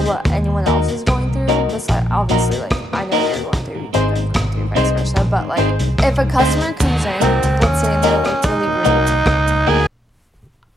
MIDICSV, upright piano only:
0, 0, Header, 1, 2, 480
1, 0, Start_track
1, 0, Tempo, 818554
1, 148, Time_signature, 4, 2, 24, 8
1, 5788, End_track
2, 0, Start_track
2, 0, Title_t, "Upright piano"
2, 0, Program_c, 0, 0
2, 388, Note_on_c, 0, 63, 91
2, 391, Note_on_c, 0, 66, 81
2, 392, Note_on_c, 0, 70, 85
2, 396, Note_on_c, 0, 75, 97
2, 502, Note_off_c, 0, 63, 0
2, 503, Note_off_c, 0, 66, 0
2, 503, Note_off_c, 0, 70, 0
2, 505, Note_off_c, 0, 75, 0
2, 870, Note_on_c, 0, 63, 89
2, 873, Note_on_c, 0, 66, 71
2, 875, Note_on_c, 0, 70, 79
2, 877, Note_on_c, 0, 75, 84
2, 983, Note_off_c, 0, 63, 0
2, 984, Note_off_c, 0, 66, 0
2, 985, Note_off_c, 0, 70, 0
2, 986, Note_off_c, 0, 75, 0
2, 1351, Note_on_c, 0, 63, 76
2, 1353, Note_on_c, 0, 66, 73
2, 1356, Note_on_c, 0, 70, 72
2, 1358, Note_on_c, 0, 75, 96
2, 1464, Note_off_c, 0, 63, 0
2, 1464, Note_off_c, 0, 66, 0
2, 1466, Note_off_c, 0, 70, 0
2, 1467, Note_off_c, 0, 75, 0
2, 1830, Note_on_c, 0, 63, 84
2, 1832, Note_on_c, 0, 66, 74
2, 1835, Note_on_c, 0, 70, 72
2, 1837, Note_on_c, 0, 75, 88
2, 1943, Note_off_c, 0, 63, 0
2, 1944, Note_off_c, 0, 66, 0
2, 1945, Note_off_c, 0, 70, 0
2, 1946, Note_off_c, 0, 75, 0
2, 1960, Note_on_c, 0, 70, 21
2, 1960, Note_on_c, 0, 75, 24
2, 2003, Note_off_c, 0, 75, 0
2, 2004, Note_off_c, 0, 70, 0
2, 2311, Note_on_c, 0, 63, 88
2, 2312, Note_on_c, 0, 68, 79
2, 2315, Note_on_c, 0, 72, 82
2, 2318, Note_on_c, 0, 75, 95
2, 2423, Note_off_c, 0, 63, 0
2, 2424, Note_off_c, 0, 68, 0
2, 2426, Note_off_c, 0, 72, 0
2, 2427, Note_off_c, 0, 75, 0
2, 2790, Note_on_c, 0, 63, 85
2, 2793, Note_on_c, 0, 68, 72
2, 2796, Note_on_c, 0, 72, 78
2, 2798, Note_on_c, 0, 75, 93
2, 2903, Note_off_c, 0, 63, 0
2, 2905, Note_off_c, 0, 68, 0
2, 2906, Note_off_c, 0, 72, 0
2, 2907, Note_off_c, 0, 75, 0
2, 3271, Note_on_c, 0, 63, 70
2, 3273, Note_on_c, 0, 68, 83
2, 3275, Note_on_c, 0, 72, 78
2, 3278, Note_on_c, 0, 75, 92
2, 3384, Note_off_c, 0, 63, 0
2, 3385, Note_off_c, 0, 68, 0
2, 3386, Note_off_c, 0, 72, 0
2, 3387, Note_off_c, 0, 75, 0
2, 3749, Note_on_c, 0, 63, 88
2, 3751, Note_on_c, 0, 68, 71
2, 3753, Note_on_c, 0, 72, 73
2, 3755, Note_on_c, 0, 75, 89
2, 3863, Note_off_c, 0, 63, 0
2, 3864, Note_off_c, 0, 68, 0
2, 3864, Note_off_c, 0, 72, 0
2, 3866, Note_off_c, 0, 75, 0
2, 4228, Note_on_c, 0, 63, 88
2, 4230, Note_on_c, 0, 66, 78
2, 4232, Note_on_c, 0, 70, 78
2, 4235, Note_on_c, 0, 75, 98
2, 4342, Note_off_c, 0, 63, 0
2, 4343, Note_off_c, 0, 66, 0
2, 4344, Note_off_c, 0, 70, 0
2, 4346, Note_off_c, 0, 75, 0
2, 4597, Note_on_c, 0, 75, 26
2, 4598, Note_on_c, 0, 70, 23
2, 4642, Note_off_c, 0, 75, 0
2, 4643, Note_off_c, 0, 70, 0
2, 4709, Note_on_c, 0, 63, 80
2, 4712, Note_on_c, 0, 66, 81
2, 4714, Note_on_c, 0, 70, 88
2, 4716, Note_on_c, 0, 75, 95
2, 4823, Note_off_c, 0, 63, 0
2, 4824, Note_off_c, 0, 66, 0
2, 4825, Note_off_c, 0, 70, 0
2, 4826, Note_off_c, 0, 75, 0
2, 5079, Note_on_c, 0, 70, 26
2, 5079, Note_on_c, 0, 75, 27
2, 5123, Note_off_c, 0, 70, 0
2, 5123, Note_off_c, 0, 75, 0
2, 5189, Note_on_c, 0, 63, 94
2, 5191, Note_on_c, 0, 66, 83
2, 5194, Note_on_c, 0, 70, 71
2, 5195, Note_on_c, 0, 75, 100
2, 5302, Note_off_c, 0, 63, 0
2, 5304, Note_off_c, 0, 66, 0
2, 5305, Note_off_c, 0, 70, 0
2, 5306, Note_off_c, 0, 75, 0
2, 5669, Note_on_c, 0, 63, 86
2, 5672, Note_on_c, 0, 66, 79
2, 5675, Note_on_c, 0, 70, 75
2, 5677, Note_on_c, 0, 75, 87
2, 5783, Note_off_c, 0, 63, 0
2, 5784, Note_off_c, 0, 66, 0
2, 5785, Note_off_c, 0, 70, 0
2, 5786, Note_off_c, 0, 75, 0
2, 5788, End_track
0, 0, End_of_file